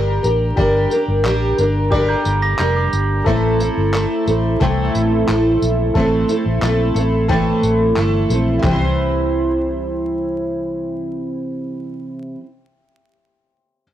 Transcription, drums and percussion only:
0, 0, Header, 1, 2, 480
1, 0, Start_track
1, 0, Tempo, 671892
1, 409, Time_signature, 4, 2, 24, 8
1, 9957, End_track
2, 0, Start_track
2, 0, Title_t, "Drums"
2, 173, Note_on_c, 9, 54, 71
2, 244, Note_off_c, 9, 54, 0
2, 411, Note_on_c, 9, 36, 123
2, 482, Note_off_c, 9, 36, 0
2, 652, Note_on_c, 9, 54, 65
2, 723, Note_off_c, 9, 54, 0
2, 891, Note_on_c, 9, 39, 116
2, 962, Note_off_c, 9, 39, 0
2, 1132, Note_on_c, 9, 54, 66
2, 1203, Note_off_c, 9, 54, 0
2, 1372, Note_on_c, 9, 36, 127
2, 1443, Note_off_c, 9, 36, 0
2, 1610, Note_on_c, 9, 54, 66
2, 1681, Note_off_c, 9, 54, 0
2, 1848, Note_on_c, 9, 39, 110
2, 1919, Note_off_c, 9, 39, 0
2, 2092, Note_on_c, 9, 54, 74
2, 2163, Note_off_c, 9, 54, 0
2, 2332, Note_on_c, 9, 36, 123
2, 2403, Note_off_c, 9, 36, 0
2, 2573, Note_on_c, 9, 54, 66
2, 2645, Note_off_c, 9, 54, 0
2, 2812, Note_on_c, 9, 39, 119
2, 2883, Note_off_c, 9, 39, 0
2, 3054, Note_on_c, 9, 54, 77
2, 3125, Note_off_c, 9, 54, 0
2, 3293, Note_on_c, 9, 36, 127
2, 3364, Note_off_c, 9, 36, 0
2, 3534, Note_on_c, 9, 54, 64
2, 3605, Note_off_c, 9, 54, 0
2, 3774, Note_on_c, 9, 39, 125
2, 3845, Note_off_c, 9, 39, 0
2, 4016, Note_on_c, 9, 54, 70
2, 4087, Note_off_c, 9, 54, 0
2, 4251, Note_on_c, 9, 36, 120
2, 4323, Note_off_c, 9, 36, 0
2, 4492, Note_on_c, 9, 54, 66
2, 4564, Note_off_c, 9, 54, 0
2, 4730, Note_on_c, 9, 39, 120
2, 4802, Note_off_c, 9, 39, 0
2, 4972, Note_on_c, 9, 54, 66
2, 5044, Note_off_c, 9, 54, 0
2, 5211, Note_on_c, 9, 36, 126
2, 5283, Note_off_c, 9, 36, 0
2, 5453, Note_on_c, 9, 54, 63
2, 5525, Note_off_c, 9, 54, 0
2, 5689, Note_on_c, 9, 39, 127
2, 5760, Note_off_c, 9, 39, 0
2, 5932, Note_on_c, 9, 54, 74
2, 6003, Note_off_c, 9, 54, 0
2, 6170, Note_on_c, 9, 39, 84
2, 6170, Note_on_c, 9, 43, 116
2, 6171, Note_on_c, 9, 36, 101
2, 6241, Note_off_c, 9, 39, 0
2, 6241, Note_off_c, 9, 43, 0
2, 6242, Note_off_c, 9, 36, 0
2, 9957, End_track
0, 0, End_of_file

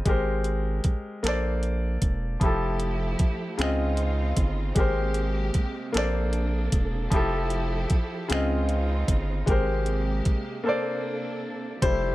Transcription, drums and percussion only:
0, 0, Header, 1, 2, 480
1, 0, Start_track
1, 0, Tempo, 784314
1, 37, Time_signature, 6, 3, 24, 8
1, 7434, End_track
2, 0, Start_track
2, 0, Title_t, "Drums"
2, 34, Note_on_c, 9, 42, 62
2, 35, Note_on_c, 9, 36, 104
2, 95, Note_off_c, 9, 42, 0
2, 97, Note_off_c, 9, 36, 0
2, 271, Note_on_c, 9, 42, 45
2, 333, Note_off_c, 9, 42, 0
2, 513, Note_on_c, 9, 42, 58
2, 518, Note_on_c, 9, 36, 81
2, 574, Note_off_c, 9, 42, 0
2, 579, Note_off_c, 9, 36, 0
2, 758, Note_on_c, 9, 42, 54
2, 775, Note_on_c, 9, 26, 99
2, 819, Note_off_c, 9, 42, 0
2, 836, Note_off_c, 9, 26, 0
2, 996, Note_on_c, 9, 42, 44
2, 1057, Note_off_c, 9, 42, 0
2, 1234, Note_on_c, 9, 42, 70
2, 1236, Note_on_c, 9, 36, 77
2, 1296, Note_off_c, 9, 42, 0
2, 1297, Note_off_c, 9, 36, 0
2, 1475, Note_on_c, 9, 36, 98
2, 1476, Note_on_c, 9, 42, 57
2, 1536, Note_off_c, 9, 36, 0
2, 1537, Note_off_c, 9, 42, 0
2, 1711, Note_on_c, 9, 42, 45
2, 1772, Note_off_c, 9, 42, 0
2, 1953, Note_on_c, 9, 42, 63
2, 1957, Note_on_c, 9, 36, 78
2, 2014, Note_off_c, 9, 42, 0
2, 2018, Note_off_c, 9, 36, 0
2, 2195, Note_on_c, 9, 42, 55
2, 2212, Note_on_c, 9, 26, 99
2, 2257, Note_off_c, 9, 42, 0
2, 2273, Note_off_c, 9, 26, 0
2, 2431, Note_on_c, 9, 42, 47
2, 2492, Note_off_c, 9, 42, 0
2, 2672, Note_on_c, 9, 42, 71
2, 2674, Note_on_c, 9, 36, 82
2, 2733, Note_off_c, 9, 42, 0
2, 2735, Note_off_c, 9, 36, 0
2, 2911, Note_on_c, 9, 42, 65
2, 2913, Note_on_c, 9, 36, 100
2, 2972, Note_off_c, 9, 42, 0
2, 2974, Note_off_c, 9, 36, 0
2, 3148, Note_on_c, 9, 42, 45
2, 3209, Note_off_c, 9, 42, 0
2, 3391, Note_on_c, 9, 42, 60
2, 3396, Note_on_c, 9, 36, 77
2, 3452, Note_off_c, 9, 42, 0
2, 3457, Note_off_c, 9, 36, 0
2, 3637, Note_on_c, 9, 42, 54
2, 3654, Note_on_c, 9, 26, 106
2, 3698, Note_off_c, 9, 42, 0
2, 3715, Note_off_c, 9, 26, 0
2, 3872, Note_on_c, 9, 42, 46
2, 3934, Note_off_c, 9, 42, 0
2, 4114, Note_on_c, 9, 42, 73
2, 4115, Note_on_c, 9, 36, 83
2, 4175, Note_off_c, 9, 42, 0
2, 4177, Note_off_c, 9, 36, 0
2, 4355, Note_on_c, 9, 36, 105
2, 4355, Note_on_c, 9, 42, 64
2, 4416, Note_off_c, 9, 36, 0
2, 4416, Note_off_c, 9, 42, 0
2, 4592, Note_on_c, 9, 42, 51
2, 4653, Note_off_c, 9, 42, 0
2, 4833, Note_on_c, 9, 42, 58
2, 4838, Note_on_c, 9, 36, 80
2, 4894, Note_off_c, 9, 42, 0
2, 4899, Note_off_c, 9, 36, 0
2, 5077, Note_on_c, 9, 42, 62
2, 5094, Note_on_c, 9, 26, 108
2, 5138, Note_off_c, 9, 42, 0
2, 5155, Note_off_c, 9, 26, 0
2, 5317, Note_on_c, 9, 42, 47
2, 5378, Note_off_c, 9, 42, 0
2, 5558, Note_on_c, 9, 36, 82
2, 5559, Note_on_c, 9, 42, 76
2, 5619, Note_off_c, 9, 36, 0
2, 5620, Note_off_c, 9, 42, 0
2, 5798, Note_on_c, 9, 36, 105
2, 5801, Note_on_c, 9, 42, 63
2, 5859, Note_off_c, 9, 36, 0
2, 5862, Note_off_c, 9, 42, 0
2, 6035, Note_on_c, 9, 42, 45
2, 6096, Note_off_c, 9, 42, 0
2, 6275, Note_on_c, 9, 42, 59
2, 6279, Note_on_c, 9, 36, 87
2, 6336, Note_off_c, 9, 42, 0
2, 6340, Note_off_c, 9, 36, 0
2, 7236, Note_on_c, 9, 36, 107
2, 7236, Note_on_c, 9, 42, 70
2, 7297, Note_off_c, 9, 36, 0
2, 7297, Note_off_c, 9, 42, 0
2, 7434, End_track
0, 0, End_of_file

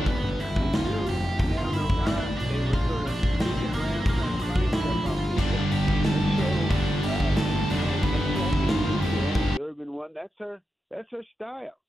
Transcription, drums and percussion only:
0, 0, Header, 1, 2, 480
1, 0, Start_track
1, 0, Tempo, 331492
1, 98, Time_signature, 4, 2, 24, 8
1, 13859, End_track
2, 0, Start_track
2, 0, Title_t, "Drums"
2, 91, Note_on_c, 9, 46, 53
2, 92, Note_on_c, 9, 36, 102
2, 236, Note_off_c, 9, 36, 0
2, 236, Note_off_c, 9, 46, 0
2, 578, Note_on_c, 9, 46, 63
2, 723, Note_off_c, 9, 46, 0
2, 815, Note_on_c, 9, 36, 86
2, 960, Note_off_c, 9, 36, 0
2, 1058, Note_on_c, 9, 46, 60
2, 1067, Note_on_c, 9, 38, 108
2, 1203, Note_off_c, 9, 46, 0
2, 1212, Note_off_c, 9, 38, 0
2, 1543, Note_on_c, 9, 46, 62
2, 1688, Note_off_c, 9, 46, 0
2, 2020, Note_on_c, 9, 36, 104
2, 2021, Note_on_c, 9, 46, 60
2, 2165, Note_off_c, 9, 36, 0
2, 2165, Note_off_c, 9, 46, 0
2, 2508, Note_on_c, 9, 46, 63
2, 2653, Note_off_c, 9, 46, 0
2, 2747, Note_on_c, 9, 36, 91
2, 2892, Note_off_c, 9, 36, 0
2, 2985, Note_on_c, 9, 46, 61
2, 2994, Note_on_c, 9, 38, 108
2, 3130, Note_off_c, 9, 46, 0
2, 3139, Note_off_c, 9, 38, 0
2, 3472, Note_on_c, 9, 46, 53
2, 3617, Note_off_c, 9, 46, 0
2, 3956, Note_on_c, 9, 46, 57
2, 3958, Note_on_c, 9, 36, 101
2, 4101, Note_off_c, 9, 46, 0
2, 4103, Note_off_c, 9, 36, 0
2, 4450, Note_on_c, 9, 46, 58
2, 4595, Note_off_c, 9, 46, 0
2, 4680, Note_on_c, 9, 36, 91
2, 4825, Note_off_c, 9, 36, 0
2, 4920, Note_on_c, 9, 46, 60
2, 4929, Note_on_c, 9, 38, 117
2, 5065, Note_off_c, 9, 46, 0
2, 5074, Note_off_c, 9, 38, 0
2, 5403, Note_on_c, 9, 46, 60
2, 5547, Note_off_c, 9, 46, 0
2, 5878, Note_on_c, 9, 36, 110
2, 5885, Note_on_c, 9, 46, 64
2, 6023, Note_off_c, 9, 36, 0
2, 6030, Note_off_c, 9, 46, 0
2, 6363, Note_on_c, 9, 46, 61
2, 6508, Note_off_c, 9, 46, 0
2, 6598, Note_on_c, 9, 36, 90
2, 6742, Note_off_c, 9, 36, 0
2, 6840, Note_on_c, 9, 46, 58
2, 6849, Note_on_c, 9, 38, 108
2, 6985, Note_off_c, 9, 46, 0
2, 6993, Note_off_c, 9, 38, 0
2, 7324, Note_on_c, 9, 46, 58
2, 7469, Note_off_c, 9, 46, 0
2, 7796, Note_on_c, 9, 36, 105
2, 7802, Note_on_c, 9, 49, 92
2, 7941, Note_off_c, 9, 36, 0
2, 7946, Note_off_c, 9, 49, 0
2, 8276, Note_on_c, 9, 46, 56
2, 8420, Note_off_c, 9, 46, 0
2, 8518, Note_on_c, 9, 36, 83
2, 8663, Note_off_c, 9, 36, 0
2, 8747, Note_on_c, 9, 46, 56
2, 8756, Note_on_c, 9, 38, 105
2, 8892, Note_off_c, 9, 46, 0
2, 8901, Note_off_c, 9, 38, 0
2, 9233, Note_on_c, 9, 46, 57
2, 9378, Note_off_c, 9, 46, 0
2, 9707, Note_on_c, 9, 46, 54
2, 9710, Note_on_c, 9, 36, 100
2, 9852, Note_off_c, 9, 46, 0
2, 9855, Note_off_c, 9, 36, 0
2, 10181, Note_on_c, 9, 46, 67
2, 10326, Note_off_c, 9, 46, 0
2, 10428, Note_on_c, 9, 36, 88
2, 10573, Note_off_c, 9, 36, 0
2, 10663, Note_on_c, 9, 46, 66
2, 10672, Note_on_c, 9, 38, 118
2, 10808, Note_off_c, 9, 46, 0
2, 10817, Note_off_c, 9, 38, 0
2, 11150, Note_on_c, 9, 46, 65
2, 11295, Note_off_c, 9, 46, 0
2, 11626, Note_on_c, 9, 46, 57
2, 11629, Note_on_c, 9, 36, 112
2, 11771, Note_off_c, 9, 46, 0
2, 11774, Note_off_c, 9, 36, 0
2, 12099, Note_on_c, 9, 46, 61
2, 12244, Note_off_c, 9, 46, 0
2, 12348, Note_on_c, 9, 36, 94
2, 12493, Note_off_c, 9, 36, 0
2, 12574, Note_on_c, 9, 46, 62
2, 12583, Note_on_c, 9, 38, 122
2, 12719, Note_off_c, 9, 46, 0
2, 12728, Note_off_c, 9, 38, 0
2, 13063, Note_on_c, 9, 46, 58
2, 13207, Note_off_c, 9, 46, 0
2, 13533, Note_on_c, 9, 46, 59
2, 13542, Note_on_c, 9, 36, 112
2, 13678, Note_off_c, 9, 46, 0
2, 13687, Note_off_c, 9, 36, 0
2, 13859, End_track
0, 0, End_of_file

